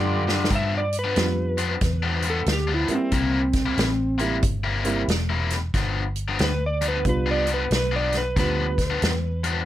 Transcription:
Already playing: F#2 G2 D3 F4 G4 D5
0.27 G2 D3, snare
0.45 snare
0.50 G2 F3 B3 D4, kick, closed hi-hat
0.55 E5
0.78 D5
0.93 closed hi-hat
0.99 B4
1.04 G2 F3 B3 D4
1.15 F2 G3 B3 D4 F4, snare, closed hi-hat
1.58 G2 F3 B3 D4, closed hi-hat
1.81 E2, kick, snare, closed hi-hat
2.02 G2 F3 B3 D4
2.22 G2 F3 B3 D4, closed hi-hat
2.30 A4
2.46 D2, snare, closed hi-hat
2.52 G4
2.67 G2 F3 B3 D4
2.74 E4
2.88 G3 A#3 C4 E4, muted fingered electric bass stroke, closed hi-hat
2.95 C4
3.12 C2 C3 G3 A#3 E4, kick, closed hi-hat
3.53 kick, snare, closed hi-hat
3.66 C3 G3 A#3 E4
3.78 A1, snare, closed hi-hat
4.18 C3 G3 A#3 C4 E4, closed hi-hat
4.43 G1, kick, closed hi-hat
4.64 C3 G3 A#3 E4
4.84 C3 G3 A#3 C4 E4, closed hi-hat
5.08 E1, snare, closed hi-hat
5.30 C3 G3 A#3 E4
5.50 snare, closed hi-hat
5.74 G1 G2 F3 B3 D4, kick, snare, closed hi-hat
6.16 closed hi-hat
6.28 G2 F3 B3 D4
6.39 D2, snare, closed hi-hat
6.44 B4
6.66 D5
6.81 G2 F3 B3 D4, closed hi-hat
6.88 B4
7.05 C2 G3 B3 D4 F4, kick, closed hi-hat
7.09 B4
7.26 G2 F3 B3 D4
7.31 D5
7.47 G2 F3 B3 D4, closed hi-hat
7.54 B4
7.71 B1, snare, closed hi-hat
7.75 B4
7.92 G2 F3 B3 D4
7.96 D5
8.12 snare, closed hi-hat
8.18 B4
8.36 D2 G2 F3 G3 B3 D4 F4 B4, kick, snare, closed hi-hat
8.78 kick, snare, closed hi-hat
8.90 G2 F3 B3 D4
9.02 E2, snare, closed hi-hat
9.44 G2 F3 B3 D4, closed hi-hat

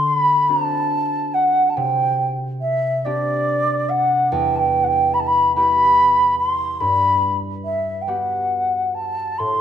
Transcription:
Already playing: D3 A3 D4 F#4 D5
0.07 B5
0.48 C4 D4 F#4 A5
1.34 F#5
1.69 A5
1.76 C3 G5
2.61 E5
3.04 C4 D4 G4 D5
3.89 F#5
4.32 E2 G5
4.55 G5 A5
4.83 F#5 G5
5.13 B5
5.19 A5
5.27 B5
5.55 B3 E4 G4 B5
6.39 C6
6.80 G2 B5
7.64 E5
8.01 G5
8.07 B3 F#4 G4 F#5
8.94 A5
9.38 A2 C6

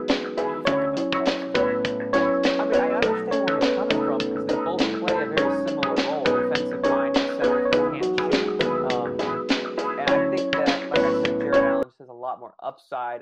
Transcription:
Already playing: E3 F#3 G#3 B3 D#4 F#4 G#4 B4
0.08 muted clean electric guitar stroke, snare, closed hi-hat
0.24 muted clean electric guitar stroke
0.37 E4 G#4 B4, closed hi-hat
0.54 muted clean electric guitar stroke
0.65 D2 C#4 E4 F#4 C#5, kick, closed hi-hat
0.83 muted clean electric guitar stroke
0.96 F#3 C#4 E4, muted clean electric guitar stroke, closed hi-hat
1.12 E4 F#4 C#5, kick
1.26 muted clean electric guitar stroke, snare, closed hi-hat
1.42 muted clean electric guitar stroke
1.54 A2 B3 E4 F#4 B4 C#5, kick, closed hi-hat
1.71 muted clean electric guitar stroke
1.85 kick, closed hi-hat
2.00 muted clean electric guitar stroke
2.13 F#3 C#4 E4 F#4 C#5, snare, closed hi-hat
2.30 muted clean electric guitar stroke
2.44 muted clean electric guitar stroke, snare, closed hi-hat
2.59 muted clean electric guitar stroke
2.72 B3 E4 F#4 B4 C#5, closed hi-hat
2.89 muted clean electric guitar stroke
3.02 B1 A3 D#4 A4 B4, kick, closed hi-hat
3.18 muted clean electric guitar stroke
3.31 C#4 C#5, muted clean electric guitar stroke, closed hi-hat
3.47 D#4 A4 B4, kick
3.61 B3 B4, muted clean electric guitar stroke, snare, closed hi-hat
3.77 muted clean electric guitar stroke
3.90 C#2 A3 C#4 D#4 A4 B4, kick, closed hi-hat
4.07 muted clean electric guitar stroke
4.20 B1, kick, closed hi-hat
4.36 G#1, muted clean electric guitar stroke
4.49 D#4 A4 B4, closed hi-hat
4.65 F#1, muted clean electric guitar stroke
4.78 F1 G3 A3 E4, muted clean electric guitar stroke, snare, closed hi-hat
4.94 muted clean electric guitar stroke
5.07 G1 E4 A4 C5, kick, closed hi-hat
5.24 A1, muted clean electric guitar stroke
5.37 E1 F#3 G#3 C#4 D#4 G#4 B4 C#5, kick, closed hi-hat
5.54 muted clean electric guitar stroke
5.67 muted clean electric guitar stroke, closed hi-hat
5.82 D#4 G#4 B4, kick
5.96 muted clean electric guitar stroke, snare, closed hi-hat
6.12 muted clean electric guitar stroke
6.25 B1 B3 D#4 G#4 B4, kick, closed hi-hat
6.42 muted clean electric guitar stroke
6.55 kick, closed hi-hat
6.71 muted clean electric guitar stroke
6.83 C#4 D#4 G#4 B4 C#5, closed hi-hat
7.01 muted clean electric guitar stroke
7.14 muted clean electric guitar stroke, snare, closed hi-hat
7.29 muted clean electric guitar stroke
7.42 B3 D#4 G#4 B4, closed hi-hat
7.59 muted clean electric guitar stroke
7.65 C#5
7.72 C#2 E3 B3 D#4 E4 G#4 B4, kick, closed hi-hat
7.89 muted clean electric guitar stroke
8.01 F#3 F#4, muted clean electric guitar stroke, closed hi-hat
8.18 E4 G#4 B4, kick
8.31 G#3 G#4, muted clean electric guitar stroke, snare, closed hi-hat
8.48 muted clean electric guitar stroke
8.60 D#2 B3 E4 G#4 B4, kick, closed hi-hat
8.76 muted clean electric guitar stroke
8.90 C#2, kick, closed hi-hat
9.06 muted clean electric guitar stroke
9.19 A1 E4 G#4 B4, snare, closed hi-hat
9.35 muted clean electric guitar stroke
9.49 muted clean electric guitar stroke, snare, closed hi-hat
9.65 muted clean electric guitar stroke
9.78 E4 G#4 B4, closed hi-hat
9.94 muted clean electric guitar stroke
10.07 D2 F#3 C#4 E4 F#4 C#5, kick, closed hi-hat
10.23 muted clean electric guitar stroke
10.37 muted clean electric guitar stroke, closed hi-hat
10.53 E4 F#4 C#5, kick
10.66 muted clean electric guitar stroke, snare, closed hi-hat
10.82 muted clean electric guitar stroke
10.94 A2 F#3 B3 C#4 E4 F#4 B4 C#5, kick, open hi-hat
11.12 muted clean electric guitar stroke
11.25 kick, closed hi-hat
11.41 muted clean electric guitar stroke
11.53 C#4 E4 F#4 C#5, closed hi-hat
11.71 muted clean electric guitar stroke

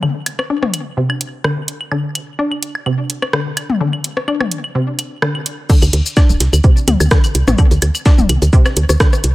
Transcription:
0.03 D3, claves
0.26 closed hi-hat, high woodblock
0.39 cross-stick, claves
0.50 D4
0.63 cross-stick, mid tom
0.73 closed hi-hat, claves
0.97 C3
1.10 claves, high woodblock
1.21 closed hi-hat
1.44 D3, cross-stick, claves
1.68 closed hi-hat
1.81 claves
1.92 D3, high woodblock
2.15 closed hi-hat, claves
2.39 D4
2.52 claves
2.63 closed hi-hat
2.75 high woodblock
2.86 C3, claves
3.10 closed hi-hat
3.22 cross-stick, claves
3.33 D3, cross-stick
3.57 closed hi-hat, claves, high woodblock
3.70 mid tom
3.81 D3
3.93 claves
4.04 closed hi-hat
4.17 cross-stick
4.28 D4, claves
4.41 cross-stick, mid tom, high woodblock
4.51 closed hi-hat
4.64 claves
4.75 C3
4.99 closed hi-hat, claves
5.22 D3, cross-stick, high woodblock
5.35 claves
5.46 closed hi-hat
5.69 D3, kick, crash, shaker
5.82 D2, closed hi-hat, claves, shaker
5.93 D2, closed hi-hat, shaker
6.06 shaker
6.17 D4, kick, snare, claves, high woodblock, shaker
6.29 D1, shaker
6.40 C2, snare, closed hi-hat, shaker
6.53 D2, claves, shaker
6.64 C3, kick, shaker
6.77 shaker
6.88 D2, closed hi-hat, mid tom, claves, shaker
7.00 D2, high woodblock, shaker
7.11 D3, kick, cross-stick, snare, shaker
7.24 closed hi-hat, claves, shaker
7.35 C2, closed hi-hat, shaker
7.47 A1, cross-stick, mid tom, shaker
7.58 D3, kick, claves, shaker
7.71 D2, closed hi-hat, shaker
7.82 D2, closed hi-hat, high woodblock, shaker
7.95 claves, shaker
8.06 D4, kick, snare, shaker
8.18 D1, mid tom, shaker
8.29 C2, closed hi-hat, claves, shaker
8.42 D2, closed hi-hat, shaker
8.53 C3, kick, shaker
8.66 cross-stick, snare, claves, high woodblock, shaker
8.76 D2, closed hi-hat, shaker
8.89 D2, cross-stick, shaker
9.00 D3, kick, cross-stick, snare, claves, shaker
9.13 cross-stick, shaker
9.24 C2, closed hi-hat, shaker

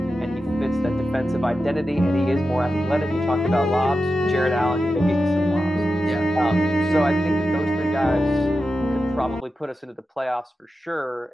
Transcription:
Already playing: D2 A2 F3 C4
0.09 B3 E4
0.46 D2 C4
0.84 A2
1.21 F3
1.59 E4
1.96 F#2 C#4
2.34 C#3 D#4
2.71 G#3
3.10 E4
3.47 F#2 G#4
3.85 C#3 F#4
4.23 G#3
4.60 E4
4.99 F#2 D4
5.37 F3
5.57 D#4
5.76 G#3
6.13 F4
6.51 F#2
6.90 F3
7.28 G#3
7.66 F4
8.03 C2 D4
8.42 C3
8.62 C4
8.81 A#3
9.19 A#3 E4

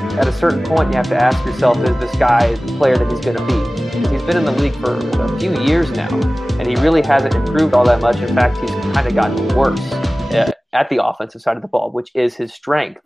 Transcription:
Already playing: G3 B3 E4 A4 B4
0.10 G2, snare, closed hi-hat
0.22 G1, kick, snare, closed hi-hat
0.37 G3 B3 E4 A4, closed hi-hat
0.49 G2, muted clean electric guitar stroke, open hi-hat
0.64 G2, muted clean electric guitar stroke, closed hi-hat
0.76 C2 G3 C4 E4 B4 C5 B5, kick, closed hi-hat
0.92 closed hi-hat, low conga
1.04 C3, open hi-hat
1.19 C3 E4 B4 C5, closed hi-hat
1.31 C2, kick, snare, closed hi-hat
1.46 snare, closed hi-hat, high conga
1.59 C3, open hi-hat, low conga
1.73 C3 G3 C4 E4 A4, closed hi-hat, high conga
1.85 C2 E4 B4 C5, kick, closed hi-hat
2.01 closed hi-hat
2.13 C3, kick, open hi-hat
2.28 C3, closed hi-hat
2.40 C2, kick, snare, closed hi-hat
2.55 G3 C4 E4 B5, closed hi-hat
2.67 C3, muted clean electric guitar stroke, open hi-hat
2.83 C3, muted clean electric guitar stroke, closed hi-hat
2.95 A#1 A#3 D4 A4 C5, kick, closed hi-hat
3.10 closed hi-hat, low conga
3.23 A#2, open hi-hat
3.37 A#2 D4 A4 C5, closed hi-hat
3.49 A#1, kick, snare, closed hi-hat
3.65 closed hi-hat, high conga
3.76 A#2, open hi-hat, low conga
3.91 A#2 A#3 D4 A4 C5, closed hi-hat, high conga
4.04 A#1 D4 A4 C5, kick, closed hi-hat
4.20 closed hi-hat
4.31 A#2, open hi-hat, high conga
4.46 A#2, snare, closed hi-hat
4.58 A#1, kick, snare, closed hi-hat
4.73 A#3 D4 A4 C5, closed hi-hat
4.85 A#2, muted clean electric guitar stroke, open hi-hat
5.00 A#2, muted clean electric guitar stroke, closed hi-hat
5.12 A1 G3 A3 C4 G4 B4, kick, closed hi-hat
5.28 closed hi-hat, low conga
5.40 A2, open hi-hat
5.55 A2 C4 G4 B4, closed hi-hat
5.67 A1, kick, snare, closed hi-hat
5.82 snare, closed hi-hat, high conga
5.95 A2, open hi-hat, low conga
6.10 A2 A3 C4 G4 A4, closed hi-hat, high conga
6.22 A1 C4 G4 B4, kick, closed hi-hat
6.37 closed hi-hat
6.49 A2, kick, open hi-hat
6.64 A2, closed hi-hat
6.76 A1 E5, kick, snare, closed hi-hat
6.92 closed hi-hat
7.04 A2 G5, muted clean electric guitar stroke, open hi-hat
7.19 A2, muted clean electric guitar stroke, closed hi-hat
7.31 G1 G3 B3 E4 A4 B4, kick, closed hi-hat
7.46 closed hi-hat, low conga
7.58 G2, open hi-hat
7.73 G2 E4 A4 B4, closed hi-hat
7.85 G1, kick, snare, closed hi-hat
8.01 closed hi-hat, high conga
8.13 G2, open hi-hat, low conga
8.27 G2 G3 B3 E4 G4, closed hi-hat, high conga
8.40 G1 E4 A4 B4, kick, closed hi-hat
8.55 closed hi-hat
8.68 G2, open hi-hat, high conga
8.82 G2, snare, closed hi-hat
8.94 G1, kick, snare, closed hi-hat
9.09 G3 B3 E4 A4, closed hi-hat
9.22 G2, muted clean electric guitar stroke, open hi-hat
9.37 G2, muted clean electric guitar stroke, closed hi-hat, high bongo
9.48 C2 G3 C4 E4 B4 C5 B5, kick, closed hi-hat
9.65 closed hi-hat, high bongo, low conga
9.77 C3, open hi-hat
9.91 C3 E4 B4 D5, closed hi-hat, high bongo
10.04 C2, kick, snare, closed hi-hat
10.19 snare, closed hi-hat, high bongo, high conga
10.31 C3 D5, open hi-hat, low conga
10.46 C3 G3 C4 E4 A4, closed hi-hat, high conga

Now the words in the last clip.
at a certain point, you have to ask yourself: Is this guy the player that he's going to be? because he's been in the league for a few years now, and he really hasn't improved all that much. In fact, he's kind of gotten worse uh, at the offensive side of the ball, which is his strength.